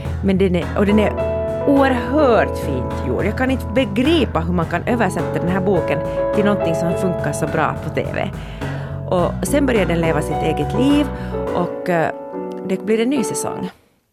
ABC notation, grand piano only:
X:1
M:4/4
L:1/16
Q:1/4=105
K:Emix
V:1 name="Grand piano"
z6 [DB] [Fd] [Ae]3 [DB] B3 [CA] | [EB]6 z8 z2 | z4 [CA]4 [Ec]3 [Ec]3 [Ge]2 | [Ae]4 z12 |
z6 [DB] [Fd] [Bf]3 [DB] [DB]3 [CA] | [DB]6 z6 [DA]4 |]
V:2 name="Grand piano"
z6 [A,B,E]2 z4 [A,B,E]2 z2 | z2 [A,B,E]2 z12 | z2 [A,EG]8- [A,EG]2 [G,A,E]2 z2 | [A,EG]2 z12 z2 |
z2 [F,B,D]12- [F,B,D]2- | [F,B,D]2 z4 [F,B,D]2 z8 |]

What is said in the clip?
men den är, och den är oerhört fint gjord. Jag kan inte begripa hur man kan översätta den här boken till någonting som funkar så bra på TV. Och sen börjar den leva sitt eget liv och uh, det blir en ny säsong.